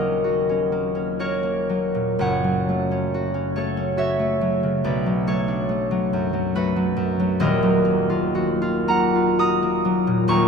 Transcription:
Already playing: D#1 D#2 F#3 A#3 A#4 C#5 D#5 F#5 A#5
0.00 C#4
0.24 F#4
0.49 C#4
0.72 A#3
0.95 C#4
1.19 F#4 A#4 C#5
1.43 A#3
1.69 F#3
1.95 A#2
2.19 F#1 F#2 C#5 F#5
2.44 F#3
2.69 A3
2.91 C#4
3.14 F#4
3.34 C#4
3.56 A3 A4 C#5
3.77 C#4
3.97 F#4 C#5 E5
4.19 A3
4.41 F#3
4.63 C#3
4.84 B1 B4 D5
5.06 F#3
5.27 A3 A4 C#5
5.48 D4
5.69 A3
5.91 F#3
6.13 F#2
6.33 F#3
6.55 A3 F#4 B4
6.76 F#3
6.97 F#2
7.20 F#3
7.40 D#1 D#2 A#4 D#5
7.63 F#3
7.85 A#3
8.10 F4
8.35 F#4
8.62 F4
8.88 A#3 F#5 A#5
9.15 F4
9.39 F#4 A#5 D#6
9.63 A#3
9.85 F#3
10.07 A#2
10.28 D#1 D#2 A#5 C#6

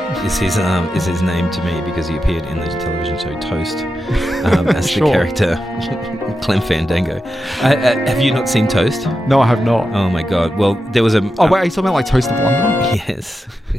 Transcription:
Already playing: F#2 A#3 C4 D#4 A#4 D#5
0.15 A#3 D#4
0.56 A#3
0.92 F2 F#3 C#5
1.34 A#3
1.71 F3 F4
2.17 C#5
2.55 F2 F4 A4 C5
2.98 F4 C5
3.32 A#2 D#4
3.70 A#3
4.07 C#4 F4 A#4
4.43 A#4
4.79 C4 F4 A#4
5.16 A#3
5.50 A#2 A#3
5.87 C4
6.21 D#4 F#4 C5
6.55 F#4
6.90 D#4 F#4 C5
7.25 C4
7.59 A2 C4 F4 D#5
7.95 D#4 F4
8.15 C#4
8.30 A#2 C4 F4 C#5
8.67 C#4 F4
8.88 A#3
9.05 F2 A3 F4 D#5
9.43 D#4 F4
9.82 A#2 A#3
10.23 A#3
10.63 C#4 F4 C#5
11.02 F4
11.41 C#4 F4 C#5
11.82 A#3 F#5
12.21 A#2 C#3 C#5 F5
12.60 C3 A#3 C#4 F4 C5

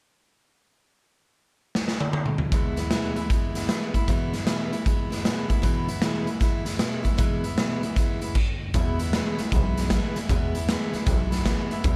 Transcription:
1.75 snare
1.88 snare
2.00 high tom
2.13 high tom
2.26 mid tom
2.38 floor tom
2.52 E2 B2 E3 G#3 B3 E4, kick, closed hi-hat
2.76 E3 G#3 B3 E4, snare, closed hi-hat
2.91 E2 B2 E3 G#3 B3 E4, snare, closed hi-hat
3.16 E3 G#3 B3 E4, closed hi-hat
3.30 E3 G#3 B3 E4, kick, closed hi-hat
3.55 E3 G#3 B3 E4, snare, closed hi-hat
3.68 E2 B2 E3 G#3 B3 E4, snare, closed hi-hat
3.94 E3 G#3 B3 E4, kick, closed hi-hat
4.08 E2 B2 E3 G#3 B3 E4, kick, closed hi-hat
4.33 E3 G#3 B3 E4, snare, closed hi-hat
4.47 E2 B2 E3 G#3 B3 E4, snare, closed hi-hat
4.72 E3 G#3 B3 E4, closed hi-hat
4.85 E3 G#3 B3 E4, kick, closed hi-hat
5.10 E3 G#3 B3 E4, snare, closed hi-hat
5.25 E2 B2 E3 G#3 B3 E4, snare, closed hi-hat
5.49 E3 G#3 B3 E4, kick, closed hi-hat
5.62 E2 B2 E3 G#3 B3 E4, kick, closed hi-hat
5.88 E3 G#3 B3 E4, closed hi-hat
6.02 E2 B2 E3 G#3 B3 E4, snare, closed hi-hat
6.27 E3 G#3 B3 E4, closed hi-hat
6.40 E3 G#3 B3 E4, kick, snare, closed hi-hat
6.65 E3 G#3 B3 E4, snare, closed hi-hat
6.78 E2 B2 E3 G#3 B3 E4, snare, closed hi-hat
7.03 E3 G#3 B3 E4, kick, closed hi-hat
7.17 E2 B2 E3 G#3 B3 E4, kick, closed hi-hat
7.44 E3 G#3 B3 E4, closed hi-hat
7.57 E2 B2 E3 G#3 B3 E4, snare, closed hi-hat
7.83 E3 G#3 B3 E4, closed hi-hat
7.96 E3 G#3 B3 E4, kick, snare, closed hi-hat
8.21 E3 G#3 B3 E4, closed hi-hat
8.35 kick, crash
8.74 E2 B2 E3 G#3 B3 E4, kick, closed hi-hat
8.99 E3 G#3 B3 E4, closed hi-hat
9.13 E2 B2 E3 G#3 B3 E4, snare, closed hi-hat
9.39 E3 G#3 B3 E4, muted upright bass stroke, snare, closed hi-hat
9.52 B1 E3 G#3 B3 E4, kick, closed hi-hat
9.77 E3 G#3 B3 E4, snare, closed hi-hat
9.90 E2 B2 E3 G#3 B3 E4, kick, snare, closed hi-hat
10.16 E3 G#3 B3 E4, muted upright bass stroke, snare, closed hi-hat
10.29 E2 B2 E3 G#3 B3 E4, kick, closed hi-hat
10.55 E3 G#3 B3 E4, closed hi-hat
10.69 E2 B2 E3 G#3 B3 E4, snare, closed hi-hat
10.93 E3 G#3 B3 E4, muted upright bass stroke, snare, closed hi-hat
11.06 B1 E3 G#3 B3 E4, kick, snare, closed hi-hat
11.31 E3 G#3 B3 E4, snare, closed hi-hat
11.46 E2 B2 E3 G#3 B3 E4, kick, snare, closed hi-hat
11.71 E3 G#3 B3 E4, muted upright bass stroke, closed hi-hat
11.84 E2 B2 E3 G#3 B3 E4, kick, closed hi-hat

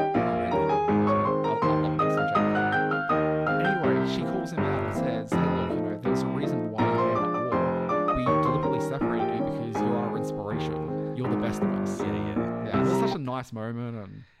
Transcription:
Already playing: G4 G5
0.14 A#1 A#2 F4 F5
0.51 D#3 G3 C#4 A#4 A#5
0.69 G#4 G#5
0.88 G#1 G#2
1.07 C#5 C#6
1.25 D#3 G#3 C4 C5 C6
1.44 A#4 A#5
1.62 D#2 D#3 C5 C6
1.99 D#3 G#3 C4 D#5 D#6
2.17 F5 F6
2.35 G#1 G#2 D#5 D#6
2.55 F#5 F#6
2.72 D#3 G#3 C4 G5 G6
2.91 F5 F6
3.09 D#2 D#3 D#5 D#6
3.47 D#3 G#3 C4 F5 F6
3.65 G5 G6
3.83 C2 C3
4.21 E3 A#3 C4
4.57 G1 G2
4.95 E3 A#3 C4
5.32 F1 F2
5.69 F3 A3 D#4
6.05 C2 C3
6.42 F3 A3 D#4
6.78 A#1 A#2 A#4 A#5
6.98 C5 C6
7.15 F3 G#3 D4 D5 D6
7.34 D5 D6
7.52 F1 F2 C5 C6
7.89 F3 G#3 D4 D5 D6
8.08 D#5 D#6
8.26 D#2 D#3 C#5 C#6
8.45 C5 C6
8.63 D#3 G3 C#4 A#4 A#5
9.01 A#1 A#2
9.19 G4 G5
9.38 D#3 G3 C#4
9.75 G#1 G#2 G#4 G#5
10.13 D#3 G#3 C4
10.51 D#2 D#3
10.87 D#3 G#3 C4
11.24 G#1 G#2
11.62 G1 G2
11.99 G#1 G#2
12.36 A#1 A#2
12.73 C2 C3 E6
12.93 A#5
13.11 E3 A#3 C4 G5

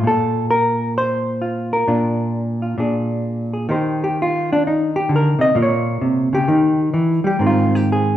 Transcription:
0.03 A#2 A4
0.51 A#4
0.98 C5
1.42 F4
1.73 A#4
1.88 A#2 D4 F4
2.62 F4
2.78 A#2 D4 G#4
3.54 G#4
3.69 D#3 D#4 G4 C5
4.04 G4
4.22 F4
4.53 D4
4.67 D#4
4.96 G4
5.09 D3
5.16 A#4
5.39 C3 D#5
5.55 A#2 A#3 F4
5.62 C#5
6.01 C3
6.33 C#3 G4
6.48 D#3 D#4
6.94 E3
7.24 G3 G4
7.39 G#2 D#3 C4
7.47 F4
7.75 G4
7.92 G#4

